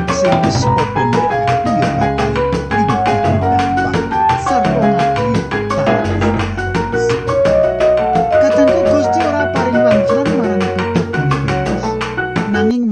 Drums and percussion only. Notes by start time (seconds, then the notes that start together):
0.08 high bongo, low conga, maracas
0.25 high bongo, high timbale, maracas
0.32 low conga
0.43 high bongo, low bongo, low conga, low timbale, maracas
0.55 low conga
0.60 maracas
0.66 low conga
0.78 high bongo, high conga, high timbale, maracas
0.95 high bongo, high conga
1.13 high bongo, high conga, high timbale, low timbale, maracas
1.30 high bongo, high conga, maracas
1.48 high bongo, high conga, low conga, high timbale, maracas
1.65 high bongo, high conga, low conga, maracas
1.82 high bongo, low bongo, high conga, high timbale, low timbale, maracas
2.00 high conga, maracas
2.17 high bongo, high conga, high timbale, maracas
2.35 high bongo, high conga, high timbale
2.53 high bongo, high conga, low timbale, maracas
2.70 high bongo, high conga, high timbale, maracas
2.88 high bongo, high conga, maracas
3.05 high bongo, high conga, high timbale, maracas
3.24 high bongo, low bongo, high conga, low timbale, maracas
3.41 high conga, maracas
3.58 high bongo, high conga, high timbale, maracas
3.76 high bongo, high conga, maracas
3.94 high bongo, high conga, high timbale, low timbale, maracas
4.12 high bongo, high conga, maracas
4.29 high bongo, high conga, low conga, high timbale, maracas
4.46 high bongo, high conga, maracas
4.64 high bongo, low bongo, high conga, high timbale, low timbale, maracas
4.82 maracas
4.99 high bongo, high conga, high timbale, maracas
5.16 high bongo, high conga, high timbale, maracas
5.34 high bongo, high conga, low timbale, maracas
5.51 high bongo, high conga, high timbale, maracas
5.69 high conga, maracas
5.87 low bongo, high conga, high timbale
5.99 low bongo
6.04 high conga, low timbale, maracas
6.10 low bongo
6.21 low bongo, high conga, low timbale, maracas
6.34 low bongo
6.39 high bongo, high conga, high timbale, maracas
6.58 high bongo, high conga, maracas
6.75 high bongo, high conga, high timbale, low timbale, maracas
6.93 high bongo, high conga, maracas
7.09 high bongo, high conga, low conga, high timbale, maracas
7.27 high bongo, high conga, low conga, maracas
7.45 high bongo, low bongo, high conga, high timbale, low timbale, maracas
7.63 maracas
7.80 high bongo, high conga, high timbale, maracas
7.97 high bongo, high conga, high timbale
8.15 high bongo, high conga, low timbale, maracas
8.32 high bongo, high conga, high timbale, maracas
8.50 high bongo, high conga, maracas
8.68 high bongo, high conga, high timbale, maracas
8.85 high bongo, low bongo, high conga, low timbale, maracas
9.04 high conga, maracas
9.20 high bongo, high conga, high timbale, maracas
9.38 high bongo, high conga
9.55 high bongo, high conga, high timbale, low timbale, maracas
9.74 high bongo, high conga, maracas
9.91 high bongo, high conga, low conga, high timbale, maracas
10.08 high bongo, high conga, maracas
10.26 high bongo, low bongo, high conga, high timbale, low timbale, maracas
10.43 high conga, maracas
10.61 high bongo, high conga, high timbale, maracas
10.79 high bongo, high conga, high timbale
10.96 high bongo, high conga, low timbale, maracas
11.13 high bongo, high conga, high timbale, maracas
11.31 high bongo, high conga, maracas
11.48 high bongo, high conga, high timbale, maracas
11.66 high bongo, low bongo, high conga, low timbale, maracas
11.83 high conga, maracas
12.01 high bongo, high conga, high timbale, maracas
12.19 high bongo, high conga
12.36 high bongo, high conga, high timbale, low timbale, maracas
12.54 high bongo, high conga, maracas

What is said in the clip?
sing wis padha nderek aku ya bakal linggih ing dampar sarta ngadili taler Israel rolas Katangku Gusti ora paring wangsulan marang pitakone Petrus nanging